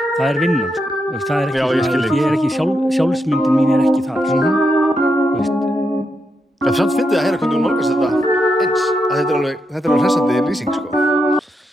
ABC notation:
X:1
M:4/4
L:1/8
Q:"Swing" 1/4=147
K:Cdor
V:1 name="Tonewheel organ"
B A2 G G3 z | F2 E2 C3 z | [K:Cm] [CE]3 z [CF] [EG]3 | [_DF]2 [A,D]3 z3 |
[_DF]4 [B,E] [DF]2 [E_G] | [_G=A]6 z2 | [=B,D]3 z [_D=E] [=D^F]3 |]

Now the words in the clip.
það er vinnan sko. Það er ekki Já, ég svona, þig. ég er ekki sjálf, sjálfsmyndin mín er ekki þar sko. Mhm. þú veist, en samt fyndið að heyra hvernig þú nálgast þetta eins, að þetta er alveg þetta er alveg hressandi lýsing sko